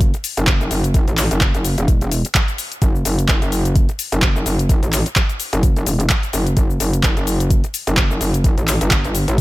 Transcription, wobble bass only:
Already playing: F#1
0.37 F#1
0.71 F#1
1.08 A1
1.31 F#1
1.55 F#1
1.78 E1
2.82 F#1
3.05 F#1
3.42 F#1
4.12 F#1
4.46 F#1
4.83 A1
5.53 F#1
5.87 E1
6.33 F#1
6.57 F#1
6.80 F#1
7.17 F#1
7.87 F#1
8.21 F#1
8.58 A1
8.81 G1
9.28 A1

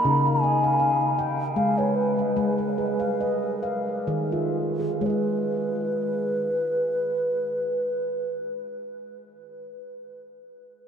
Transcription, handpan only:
Already playing: D#5
0.05 C#3 D#4
0.27 F5
0.44 D#5
0.64 F5
0.80 F5
1.19 G5
1.56 G#3
1.79 B4
2.19 D#5
2.36 G#3
2.58 B4
2.78 G#4
3.00 F5
3.20 D#5
3.63 F5
4.07 D#3 G#4
4.32 F4
4.79 G#4
5.01 G#3
5.06 G#4

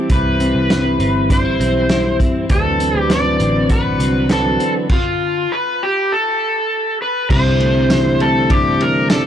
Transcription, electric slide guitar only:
0.12 B4
1.32 C5
2.52 A4
2.99 G4
3.11 D5
3.72 B4
4.32 A4
4.92 F4
5.52 B4
5.83 G4
6.12 A4
7.02 B4
7.31 C5
8.22 A4
8.51 G4
8.82 A#4
9.11 A4

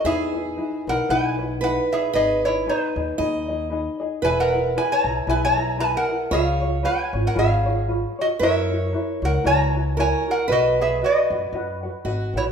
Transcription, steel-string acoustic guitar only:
0.05 G#4
1.61 B4
2.13 B4
3.18 D#5
4.22 B4
6.31 C#5
8.39 C#5
9.41 B4
9.97 A#4
10.48 B4
12.05 F#4

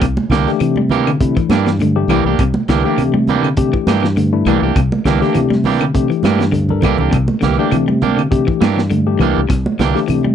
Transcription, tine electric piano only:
0.48 E3 A3 D4 G4
1.21 E3 A3 D4 E4
1.96 E3 A3 D4 G4
2.84 E3 A3 D4 G4
3.57 E3 A3 D4 G4
4.33 E3 A3 D4 E4
5.21 E3 A3 D4 G4
5.94 E3 A3 D4 G4
6.70 E3 D4 A4 A#4
7.59 E3 A3 D4 G4
8.31 E3 A3 D4 G4
9.07 E3 A3 D4 G4
9.95 E3 A3 D4 G4

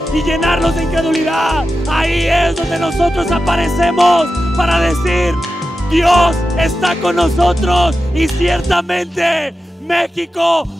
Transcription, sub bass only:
0.07 D1
0.43 E1
1.50 G1
2.93 F1
3.28 G1
4.36 B1
5.79 G1
6.14 A1
7.21 C2
8.29 A1
8.65 C2

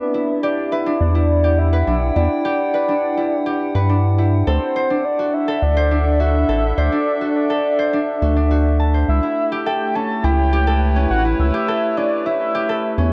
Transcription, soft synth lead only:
Already playing: B4
0.43 D5
0.72 E5
1.01 D5
1.58 E5
2.16 D5
2.74 D5
4.47 C5
5.05 D5
5.34 E5
5.62 D5
6.20 E5
6.78 D5
7.35 D5
9.09 E5
9.66 G5
9.95 A5
10.24 G5
11.10 F#5
11.39 E5
11.97 D5
12.26 E5

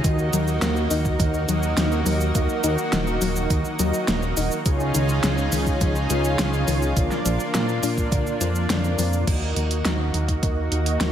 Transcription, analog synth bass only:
0.04 D#2
0.33 D#2
0.62 D#2
0.91 D#2
1.20 D#2
1.48 D#2
1.77 D#2
2.06 D#2
2.35 D#2
2.64 D#2
2.93 D#1
3.22 D#1
3.50 D#2
3.79 D#2
4.08 D#1
4.37 D#1
4.66 C#2
4.95 C#2
5.23 C#2
5.52 C#2
5.81 C#2
6.10 C#2
6.39 C#2
6.68 C#2
6.97 A#1
7.25 A#1
7.54 A#2
7.83 A#2
8.12 A#1
8.41 F2
8.70 F2
8.99 F2
9.27 D#2
9.56 D#2
9.85 D#2
10.14 D#2
10.43 D#2
10.72 D#2
11.00 D#2

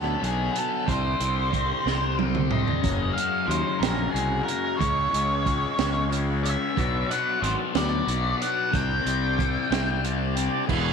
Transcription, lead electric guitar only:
Already playing: A4
0.24 G#4
0.58 A4
0.88 C5
2.51 D#5
3.13 F5
3.47 C5
3.79 A#4
4.11 G#4
4.43 A#4
4.77 C#5
6.43 E5
7.11 F#5
7.42 C5
7.76 D5
8.42 F#5
8.75 G5

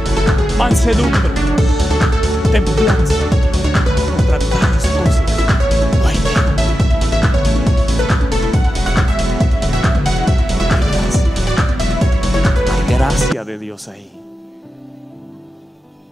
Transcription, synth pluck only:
0.17 A4
0.38 G#4
0.71 E4
1.04 C#4
1.36 D4
1.58 A4
1.91 A4
2.12 A4
2.45 A4
2.77 A4
3.10 A4
3.32 C#5
3.64 C#5
3.86 B4
4.19 B4
4.51 B4
4.84 C#5
5.06 E5
5.38 E5
5.60 C#5
5.93 C#5
6.25 C#5
6.58 E5
6.80 E5
7.12 E5
7.34 C#5
7.67 C#5
7.99 B4
8.32 A4
8.54 F#5
8.86 F#5
9.08 E5
9.40 E5
9.73 E5
10.06 F#5
10.27 E5
10.60 E5
10.82 D5
11.14 D5
11.47 D5
11.80 E5
12.01 C#5
12.34 C#5
12.56 B4
12.88 B4
13.21 B4

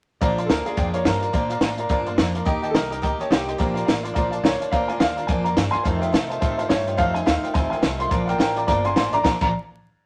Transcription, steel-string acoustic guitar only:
0.21 A#2 F3 A#3 D4 F4
0.39 A#3 D4 F4
0.50 F3 A#3 D4 F4
0.67 A#3 D4 F4
0.77 A#2 F3 A#3 D4 F4
0.94 A#3 D4 F4
1.05 F3 A#3 D4 F4
1.20 A#3 D4 F4
1.33 A#2 F3 A#3 D4 F4
1.49 A#3 D4 F4
1.61 F3 A#3 D4 F4
1.78 A#3 D4 F4
1.89 A#2 F3 A#3 D4 F4
2.06 A#3 D4 F4
2.18 F3 A#3 D4 F4
2.35 A#3 D4 F4
2.45 D#3 A#3 D#4 G4
2.62 A#3 D#4 G4
2.75 D#3 A#3 D#4 G4
2.90 A#3 D#4 G4
3.02 D#3 A#3 D#4 G4
3.19 A#3 D#4 G4
3.31 D#3 A#3 D#4 G4
3.48 A#3 D#4 G4
3.58 A#2 F3 A#3 D4 F4
3.75 A#3 D4 F4
3.87 F3 A#3 D4 F4
4.04 A#3 D4 F4
4.15 A#2 F3 A#3 D4 F4
4.32 A#3 D4 F4
4.44 F3 A#3 D4 F4
4.61 A#3 D4 F4
4.73 A#2 F3 A#3 D4 F4
4.90 A#3 D4 F4
5.01 F3 A#3 D4 F4
5.18 A#3 D4 F4
5.29 A#2 F3 A#3 D4 F4
5.46 A#3 D4 F4
5.57 F3 A#3 D4 F4
5.74 A#3 D4 F4
5.85 F2 C3 D#3 A3 D#4 F4
6.02 D#3 A3 D#4 F4
6.13 D#3 A3 D#4 F4
6.30 D#3 A3 D#4 F4
6.42 F2 C3 D#3 A3 D#4 F4
6.60 D#3 A3 D#4 F4
6.70 D#3 A3 D#4 F4
6.87 D#3 A3 D#4 F4
6.97 F2 C3 D#3 A3 D#4 F4
7.15 D#3 A3 D#4 F4
7.26 D#3 A3 D#4 F4
7.43 D#3 A3 D#4 F4
7.54 F2 C3 D#3 A3 D#4 F4
7.72 D#3 A3 D#4 F4
7.82 D#3 A3 D#4 F4
7.99 D#3 A3 D#4 F4
8.11 A#2 F3 A#3 D4 F4
8.28 A#3 D4 F4
8.39 F3 A#3 D4 F4
8.56 A#3 D4 F4
8.68 A#2 F3 A#3 D4 F4
8.84 A#3 D4 F4
8.96 F3 A#3 D4 F4
9.12 A#3 D4 F4
9.24 A#2 F3 A#3 D4 F4
9.41 A#2 F3 A#3 D4 F4

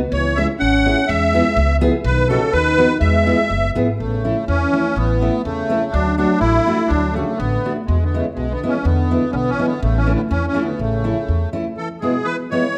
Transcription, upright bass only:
0.12 C#2
0.61 G#1
1.09 E2
1.57 C#2
2.04 B1
2.53 D#2
3.01 E2
3.50 F#1
3.76 G#1
4.00 A1
4.48 E2
4.96 A1
5.45 E2
5.94 D2
6.41 A1
6.90 D2
7.40 A1
7.88 E2
8.37 B1
8.85 E2
9.33 B1
9.83 A1
10.31 E2
10.79 A1
11.29 E2

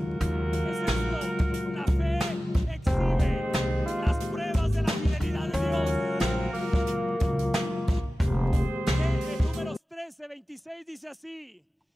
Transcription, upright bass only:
Already playing: D#2
0.21 D#2
0.87 A#1
1.88 C#2
2.55 A#1
2.87 F1
3.53 C2
4.55 G#1
5.20 D#2
5.54 D#2
6.20 A#1
7.21 C#2
7.88 A#1
8.20 F1
8.87 C2

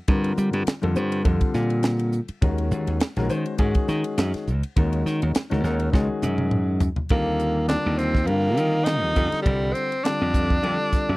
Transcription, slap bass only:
0.08 G2
0.38 G3
0.53 G2
0.67 muted slap bass stroke
0.83 F2
0.96 G2
1.25 F2
1.54 A#2
2.29 muted slap bass stroke
2.42 D#2
2.71 D#2
2.87 D#2
3.16 A#1
3.29 D#3
3.59 G#2
3.88 D#3
4.18 F#2
4.34 muted slap bass stroke
4.47 C#2
4.77 D#2
5.06 D#3
5.22 D#2
5.35 muted slap bass stroke
5.52 C#2
5.64 D#2
5.93 C#2
6.23 F#2
6.98 muted slap bass stroke
7.11 D#2
7.86 D#2
8.29 G2
8.58 D#3
9.03 D#2
9.16 F2
9.33 muted slap bass stroke
9.46 C2
10.21 F2
10.63 F2
10.93 muted slap bass stroke
11.09 F#2

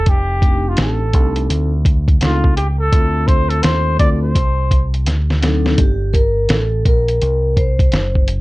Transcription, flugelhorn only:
Already playing: A4
0.09 G4
0.68 F4
0.81 A4
2.23 F4
2.56 G4
2.79 A4
3.27 C5
3.49 A4
3.62 C5
3.99 D5
4.22 C5

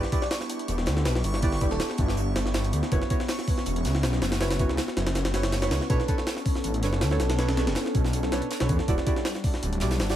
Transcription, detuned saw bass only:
0.68 E1
0.87 D2
1.05 B1
1.24 G1
1.71 D1
1.98 G1
2.36 G1
2.73 D2
2.92 F#1
3.66 E1
3.85 C#2
4.04 B1
4.22 F#1
4.69 C#2
4.97 F#1
5.34 F#1
5.71 C#2
5.90 B1
6.64 A1
6.83 F#1
7.02 D2
7.20 B1
7.67 F#1
7.95 B1
8.32 B1
8.61 B1
8.69 E2
8.88 E1
9.63 D1
9.82 B1
10.00 G1

